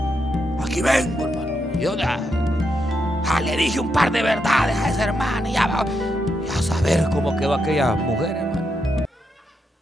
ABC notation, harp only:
X:1
M:4/4
L:1/8
Q:"Swing 16ths" 1/4=106
K:Ephr
V:1 name="Harp"
z8 | F c E z C z F c | E z B, z G B E z | B, z ^F B E z B, z |]